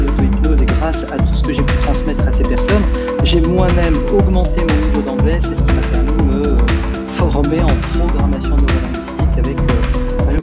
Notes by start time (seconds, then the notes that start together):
Already playing: G1 G3 C4 D4 A4
0.08 darbuka tek, shaker
0.18 G3, kick, darbuka ka, high conga, low conga, shaker
0.33 A1, muted conga, darbuka tek, shaker
0.44 E4, shaker
0.58 high conga, darbuka tek, shaker
0.69 E4, kick, clap, muted conga, high conga, shaker
0.83 A1, darbuka tek, shaker
0.94 E4, shaker
1.08 darbuka ka, darbuka tek, shaker
1.19 E1 E3 G#3 D4 E4 B4, kick, muted conga, darbuka dum, shaker
1.33 darbuka tek, shaker
1.44 B3, shaker
1.58 E1, muted conga, high conga, darbuka tek, low conga, darbuka dum, shaker
1.69 B3, kick, clap, shaker
1.83 clap, darbuka tek, shaker
1.93 D1 B3, muted conga, high conga, shaker
2.08 darbuka tek, shaker
2.19 D3, kick, high conga, shaker
2.33 E1, muted conga, darbuka tek, shaker
2.44 B3, high conga, shaker
2.58 darbuka tek, shaker
2.69 B3, kick, clap, muted conga, high conga, shaker
2.83 E1, darbuka ka, darbuka tek, shaker
2.94 B3, shaker
3.08 darbuka ka, darbuka tek, shaker
3.19 E1 E3, kick, muted conga, darbuka dum, shaker
3.33 darbuka tek, shaker
3.44 B3, low conga, shaker
3.58 E1, muted conga, high conga, darbuka tek, low conga, darbuka dum, shaker
3.69 B3, kick, clap, shaker
3.83 clap, darbuka ka, darbuka tek, shaker
3.94 D1 B3, muted conga, high conga, shaker
4.08 darbuka tek, shaker
4.19 D3, kick, darbuka ka, high conga, low conga, shaker
4.34 E1, muted conga, darbuka tek, shaker
4.45 D3, shaker
4.58 darbuka ka, high conga, darbuka tek, shaker
4.69 G#3, kick, clap, muted conga, high conga, shaker
4.83 D1, darbuka tek, high conga, shaker
4.94 G#3, shaker
5.08 darbuka ka, darbuka tek, shaker
5.19 A1 G3 A3 C4 E4 A4, kick, muted conga, darbuka dum, shaker
5.33 darbuka tek, shaker
5.44 E4, shaker
5.58 A1, muted conga, darbuka tek, high conga, darbuka dum, low conga, shaker
5.69 E4, kick, clap, shaker
5.83 clap, darbuka tek, shaker
5.93 G1 E4, muted conga, high conga, shaker
6.08 darbuka tek, shaker
6.19 G3, kick, high conga, shaker
6.32 A1, muted conga, darbuka tek, shaker
6.44 E4, high conga, shaker
6.58 darbuka tek, shaker
6.68 E4, kick, clap, muted conga, high conga, shaker
6.83 A1, darbuka ka, darbuka tek, shaker
6.94 E4, shaker
7.08 darbuka ka, darbuka tek, shaker
7.18 A1 A3 G4, kick, muted conga, darbuka dum, shaker
7.33 darbuka tek, shaker
7.43 E4, low conga, shaker
7.58 A1, muted conga, high conga, darbuka tek, low conga, darbuka dum, shaker
7.69 E4, kick, clap, shaker
7.83 clap, darbuka ka, darbuka tek, shaker
7.93 G1 E4, muted conga, high conga, shaker
8.09 darbuka tek, shaker
8.19 G3, kick, darbuka ka, high conga, low conga, shaker
8.33 A1, muted conga, darbuka tek, shaker
8.44 E4, shaker
8.58 darbuka tek, high conga, shaker
8.69 E4, kick, clap, muted conga, high conga, shaker
8.84 A1, darbuka tek, shaker
8.94 E4, shaker
9.08 darbuka ka, darbuka tek, shaker
9.19 E1 E3 G#3 D4 B4, kick, muted conga, darbuka dum, shaker
9.33 darbuka tek, shaker
9.44 B3, shaker
9.58 E1, muted conga, darbuka tek, high conga, darbuka dum, low conga, shaker
9.69 B3, kick, clap, shaker
9.83 clap, darbuka tek, shaker
9.94 D1 B3, muted conga, high conga, shaker
10.08 darbuka tek, shaker
10.19 D3, kick, high conga, shaker
10.33 E1, muted conga, darbuka tek, shaker